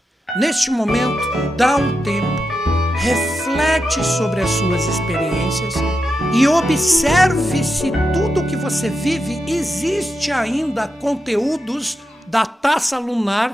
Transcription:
0.29 F#5
0.88 D2 D3 F#3 A3 C#4 D4 F#4 A4 C#5 D5
1.17 B4 D5
1.31 D3 F#3 A3 C#4 D4 F#4 A4 B4 C#5 E5
1.60 B4 D5
1.76 A1 D3 F#3 A3 C#4 F#4 A4 C#5
2.04 A4 C#5
2.22 D3 F#3 A3 C#4 F#4
2.49 G#4 D5
2.66 E2 E3 B3 D4 E4 G#4 B4
2.94 E4 B4
3.09 E3 B3 D4 E4 G#4 D5
3.38 E4 B4
3.54 C#2 E3 B3 D4 G#4
3.82 B4 E5
3.98 B1 E3 B3 D4 G#4
4.41 A1 E3 G3 C#4 E4 A4 C#5
4.70 E4 G4 A4 C#5
4.88 E3 G3 C#4 E4 A4
5.14 E4 G4 A4 B4 E5
5.29 B1 E3 G3 C#4 E4 A4 C#5
5.74 C#2 E3 G3 C#4 E4 A4 C#5
6.03 A4 D5
6.19 D2 D3 F#3 A3 C#4 F#4
6.62 D3 F#3 A3 C#4 F#4 B4
6.76 F#4
6.91 E4
7.07 A1 D3 F#3 A3 C#4 F#4 B4
7.21 F#4
7.35 D4 E4 F#4 A4 C#5
7.50 D3 F#3 A3 C#4 D4 F#4
7.79 D4 F#4 A4 C#5
7.83 D2
7.89 D3
7.94 D2 D3 F#3 A3 D4 E4 F#4 F#5
8.01 F#4
8.08 C#5

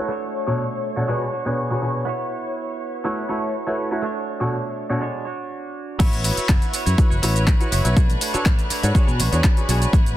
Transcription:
Already playing: F#4 C#5
0.08 A3 D4 F#4
0.12 C#5
0.47 B2 D4 F#4 A4 C#5
0.96 B2 D4 F#4 A4 C#5
1.07 B2 G#3 D4 F#4 G#4 B4 C#5
1.32 D4 F#4 C#5
1.45 B2 D4 F#4 G#4 B4 C#5
1.70 B2 D4 F#4 G#4 B4 C#5
1.82 B2 D4 F#4 G#4 B4 C#5
2.05 B3 E4 F#4
2.09 C#5
3.04 A3 B3 E4 F#4 B4 C#5
3.28 A3 E4 F#4 B4 C#5
3.67 A3 E4 F#4 B4 C#5
3.91 A3 E4 F#4 B4 C#5
4.02 A3 D4 F#4
4.06 C#5
4.40 B2 D4 F#4 A4 C#5
4.89 B2 D4 F#4 A4 C#5
5.01 G#3 D4 F#4 C#5
5.25 D4 F#4 C#5
5.99 A1 B3 E4 F#4 B4 C#5, kick, closed hi-hat, crash, shaker
6.13 closed hi-hat, shaker
6.24 B3 E4 F#4 C#5, open hi-hat, shaker
6.37 E4 F#4 C#5, muted fingered electric bass stroke, closed hi-hat, shaker
6.48 F#1 B3 E4 F#4, kick, clap, closed hi-hat, shaker
6.62 closed hi-hat, shaker
6.73 B3 E4 F#4 C#5, open hi-hat, shaker
6.86 F#2 E4 F#4 C#5, closed hi-hat, shaker
6.98 E4 F#4 B4 C#5, muted fingered electric bass stroke, kick, closed hi-hat, shaker
7.10 F#1 E4 F#4 C#5, shaker
7.22 A1 B3 E4 F#4 B4 C#5, open hi-hat, shaker
7.35 E4 F#4 C#5, closed hi-hat, shaker
7.47 kick, clap, closed hi-hat, shaker
7.60 E4 F#4 B4 C#5, closed hi-hat, shaker
7.71 F#1 B3 E4 F#4 C#5, open hi-hat, shaker
7.84 B1 E4 F#4 B4 C#5, closed hi-hat, shaker
7.96 A3 D4 F#4 C#5, kick, closed hi-hat, shaker
8.10 closed hi-hat, shaker
8.20 A3 D4 F#4 C#5, open hi-hat, shaker
8.33 D4 F#4 A4 C#5, muted fingered electric bass stroke, closed hi-hat, shaker
8.45 A1 A3 F#4, kick, clap, closed hi-hat, shaker
8.59 closed hi-hat, shaker
8.69 A3 D4 F#4 C#5, muted fingered electric bass stroke, open hi-hat, shaker
8.83 G#2 D4 F#4 A4 C#5, closed hi-hat, shaker
8.94 G#3 D4 F#4 G#4 C#5, kick, closed hi-hat, shaker
9.07 B2 D4 F#4 C#5, shaker
9.19 B1 G#3 D4 F#4 C#5, open hi-hat, shaker
9.32 E2 D4 F#4 G#4 C#5, closed hi-hat, shaker
9.44 kick, clap, closed hi-hat, shaker
9.57 D4 F#4 G#4 C#5, closed hi-hat, shaker
9.68 B1 G#3 D4 F#4 G#4 C#5, open hi-hat, shaker
9.82 closed hi-hat, shaker
9.93 A1 B3 E4 F#4 C#5, kick, closed hi-hat, shaker
10.06 closed hi-hat, shaker

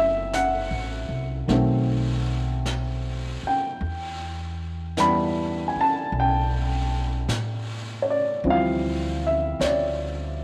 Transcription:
Already playing: F#1 E3 F#3 A3 C4 E5
0.33 F#5, brush sweep, snare, hi-hat pedal
0.71 A1
1.09 C2
1.47 B1 D#3 F#3 A3, brush sweep, snare
1.52 C4
2.66 brush sweep, snare, hi-hat pedal
3.43 muted upright bass stroke
3.47 G5
3.81 E2, brush sweep
4.97 E3 G3 B3 D4 B5, brush sweep, snare, hi-hat pedal
5.68 G#5
5.76 muted upright bass stroke
5.81 A5
6.12 B1, brush sweep
6.20 G5
7.28 A2, brush sweep, snare, hi-hat pedal
8.02 C#5
8.10 D5
8.44 D2 E3 F3 G3 C4, brush sweep
8.50 F5
9.27 E5
9.60 D2 C#5, brush sweep, snare, hi-hat pedal
9.65 D5

